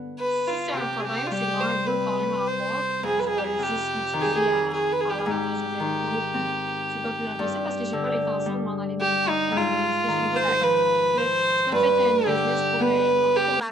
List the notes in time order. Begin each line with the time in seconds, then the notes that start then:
Already playing: D3 B3
0.19 B4
0.47 F4
0.73 C3 G4
1.00 G#4
1.05 G4
1.27 G3 F4
1.31 G4
1.60 C5
1.87 C4 B4
2.47 C5
3.03 F2 G#4
3.19 B4
3.27 G#4
3.38 G4
3.44 G#4
3.59 C3 G4
4.13 D#3
4.21 G4 G#4
4.32 G#4
4.73 G#4
4.92 B4
5.00 G#4
5.10 G4
5.18 G#4
5.26 G#2
5.30 G4
5.80 D#3
6.34 C4
7.39 G2
7.93 D3
8.46 G3
9.01 G4
9.29 D#4
9.52 G#2
9.57 F4
10.08 D#3
10.36 C5
10.61 F3 B4
11.17 C5
11.72 G2 B4
12.26 D3 G4
12.80 B3 B4
13.36 G4